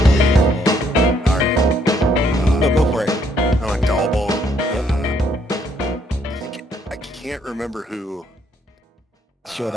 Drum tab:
CC |x---------------|----------------|----------------|----------------|
HH |--x-xxx-x-xxx-o-|x-x-xxo-x-xxx-o-|x-x-xxx-x-xxx-o-|x-x-xxo-x-x-----|
SD |----o-o---o-o--o|----o----o--ooo-|----o-o---o-o--o|----o----o--o-oo|
BD |o-o-----o----o--|o-o----o-o-o----|o-o-----o----o--|o-o----o-o-o----|